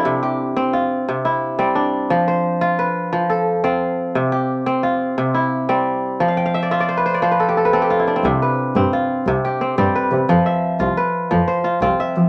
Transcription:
X:1
M:12/8
L:1/16
Q:3/8=117
K:C
V:1 name="Kora"
E z G6 F6 E4 C2 D4- | D2 c6 B6 A4 F6 | z2 G6 F6 E4 C6 | z f g f e d e d c B c d c B A G A B A G F E D C- |
C z B6 F6 G2 C2 C2 B4- | B2 e6 B6 c2 F2 F2 e4 |]
V:2 name="Kora" clef=bass
C,4 z2 C4 z2 C,4 z2 G,4 z2 | F,4 z2 F4 z2 F,4 z2 C4 z2 | C,4 z2 C4 z2 C,4 z2 G,4 z2 | F,4 z2 F4 z2 F,4 z2 C4 z2 |
C,4 z2 C4 z2 C,4 z2 G,4 z2 | F,4 z2 F4 z2 F,4 z2 C4 z2 |]
V:3 name="Double bass" clef=bass
z24 | z24 | z24 | z24 |
C,,2 z4 G,,6 C,,6 G,,2 z2 C,2 | F,,2 z4 C,,6 F,,6 C,,2 z2 F,2 |]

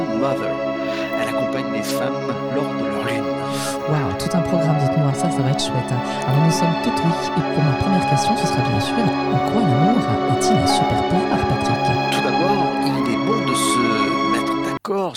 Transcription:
X:1
M:4/4
L:1/8
Q:1/4=65
K:C#phr
V:1 name="Felt piano"
g z6 z | z2 f6 | z6 z g- | g4- g z3 |]
V:2 name="Violin section"
e4 c3 z | z e2 f a4 | g4 f2 f2 | g4 c'4 |]
V:3 name="Ambient pad"
[Gce]8 | [Fde]8 | [Fde]8 | [Ee]8 |]
V:4 name="Cello section" clef=bass
C,8 | C,8 | C,8 | C,8 |]
V:5 name="Double bass section" clef=bass
C,,8 | C,,8 | C,,8 | C,,8 |]
V:6 name="Sub bass" clef=bass
C,,8 | C,,8 | C,,8 | C,,8 |]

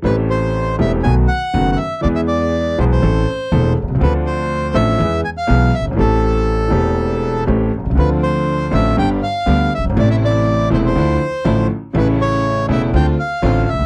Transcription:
X:1
M:4/4
L:1/16
Q:1/4=121
K:Am
V:1 name="Bandoneon"
B2 c4 e2 ^g2 ^f3- f/2 f/2 e2 | d e d4 c c6- c z2 | B2 c4 e4 ^g f3 e2 | A12 z4 |
B2 c4 e2 g2 f4 e2 | d e d4 c c6- c z2 | B2 ^c4 e2 g2 f4 e2 |]
V:2 name="String section"
z16 | z16 | z16 | z16 |
[F,CD]6 [F,CD]2 [G,B,D]2 z2 [G,B,D]2 z2 | [A,CE]6 [A,CE]2 [F,DE]2 z2 [F,DE]2 z2 | [A,^CE]6 [A,CE]2 [=CDF]2 z2 [CDF]2 z2 |]
V:3 name="Grand piano" clef=bass
[A,,,A,,E,A,CG]6 [E,,,E,,E,A,CG]2 [B,,,B,,^D,A,B,^F]2 z2 [^F,,,^F,,D,A,B,F]2 z2 | [E,,E,^G,B,^G]6 [B,,,B,,E,G,B,G]2 [A,,,A,,E,A,CA]2 z2 [E,,,E,,E,A,CA]2 z/2 B,,,/2 C,,/2 ^C,,/2 | [D,,D,F,CDA]6 [A,,,A,,F,CDA]2 [E,,E,^G,B,^G]2 z2 [B,,,B,,E,G,B,G]2 z/2 ^F,,,/2 =G,,,/2 ^G,,,/2 | [A,,,A,,E,A,CG]6 [E,,,E,,E,A,CG]6 [A,,,A,,E,A,CG]2 z/2 B,,,/2 C,,/2 ^C,,/2 |
[D,,D,A,CF]6 [A,,,A,,D,A,CF]2 [G,,,G,,D,G,B,G]2 z2 [D,,D,G,B,G]2 z/2 ^F,,,/2 G,,,/2 ^G,,,/2 | [A,,,A,,C,E,A,E]6 [E,,,E,,C,E,A,E]2 [D,,D,F,A,E]2 z2 [A,,,A,,D,F,A,E]2 z2 | [A,,,A,,^C,E,A,E]6 [E,,,E,,C,E,A,E]2 [D,,D,A,=CF]2 z2 [A,,,A,,D,A,CF]2 z/2 ^C,,/2 D,,/2 z/2 |]
V:4 name="Upright bass" clef=bass
A,,,4- A,,,3/2 z/2 E,,,3/2 z/2 B,,,3/2 z2 z/2 ^F,,,3/2 z2 z/2 | E,,4- E,,3/2 z/2 B,,,3/2 z/2 A,,,3/2 z2 z/2 E,,,3/2 z B,,,/2 C,,/2 ^C,,/2 | D,,4- D,,3/2 z/2 A,,,3/2 z/2 E,,3/2 z2 z/2 B,,,3/2 z ^F,,,/2 G,,,/2 ^G,,,/2 | A,,,4- A,,,3/2 z/2 E,,,4- E,,,3/2 z/2 A,,,3/2 z B,,,/2 C,,/2 ^C,,/2 |
D,,4- D,,3/2 z/2 A,,,3/2 z/2 G,,,3/2 z2 z/2 D,,3/2 z ^F,,,/2 G,,,/2 ^G,,,/2 | A,,,4- A,,,3/2 z/2 E,,,3/2 z/2 D,,3/2 z2 z/2 A,,,3/2 z2 z/2 | A,,,4- A,,,3/2 z/2 E,,,3/2 z/2 D,,3/2 z2 z/2 A,,,3/2 z ^C,,/2 D,,/2 z/2 |]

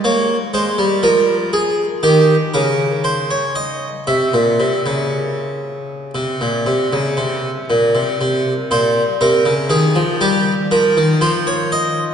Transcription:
X:1
M:4/4
L:1/16
Q:1/4=60
K:Fm
V:1 name="Harpsichord"
d2 c2 B2 A2 G2 B2 c d e2 | =e12- e2 z2 | z2 c2 B2 A2 G2 B2 c d e2 |]
V:2 name="Harpsichord" clef=bass
B,2 A, G, F,4 E,2 D,6 | C, B,, C, D,4- D, C, B,, C, D, C,2 B,, C, | C,2 B,,2 C, D, E, F, G,2 F, E, F,4 |]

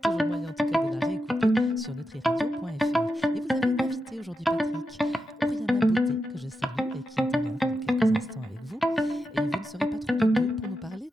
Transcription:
X:1
M:4/4
L:1/16
Q:"Swing 16ths" 1/4=109
K:Ador
V:1 name="Clean electric guitar"
E D2 z D E2 D2 B, A, B,2 z3 | E D2 z D E2 D2 C B, C2 z3 | E D2 z D z2 D2 B, A, B,2 z3 | z C2 z C D2 C2 B, A, z4 z |
E D2 z D z2 D2 B, A, B,2 z3 |]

